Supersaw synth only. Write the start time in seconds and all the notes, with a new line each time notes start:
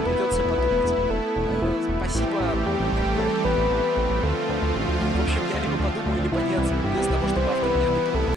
Already playing: B3 E4
0.06 A3
2.14 E3 G3 C4 G4
4.23 D3 F3 F4
6.32 C3 E3 G3 B3 E4